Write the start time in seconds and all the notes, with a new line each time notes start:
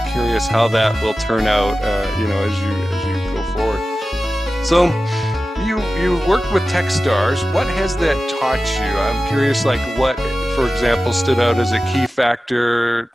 Already playing: A1
0.05 C#4 G#5
0.28 C#4
0.50 A2 E5
0.72 E4
0.83 A2
0.94 C#2 C#4 E5
1.16 A1 E4
1.37 F#1 C#4 F#5
1.83 F#4 E5
2.04 F#1 E4 D5
2.15 F#2
2.26 C#4 C#5
2.48 C#4
2.71 A#4
2.92 E4
3.03 F#2
3.14 C#4
3.25 F#1
3.36 E4
3.47 F#1
3.58 A1 C#4 A4
4.02 G#4 C#5
4.12 A1
4.24 E4
4.46 C#4 B4
4.69 C#4
4.89 A2 A4
5.12 E4
5.23 A2
5.33 C#2 C#4
5.55 G#1 E4
5.77 F#1 C#4 F#4 A#4
6.21 F#4 C#5
6.43 F#1 E4
6.54 F#2 D5
6.66 C#4 E5
6.88 C#4
7.11 C#5
7.32 E4
7.41 F#2
7.54 C#4 C#5
7.64 F#1
7.76 E4
7.86 F#1
7.97 A1 C#4 G#4 C#5
8.41 G#4 A4 E5
8.52 A1
8.64 E4
8.75 F#5
8.85 C#4 G#5
9.08 C#4
9.29 A2 E5
9.52 E4
9.63 A2
9.73 C#2 C#4 E5
9.96 G#1 E4
10.17 F#1 C#4 A#4 C#5
10.61 F#4 E5
10.82 F#1 E4
10.94 F#2 F#5
11.04 C#4 G#5
11.27 C#4
11.48 F#4 F#5
11.71 E4
11.82 F#2
11.93 C#4 F#5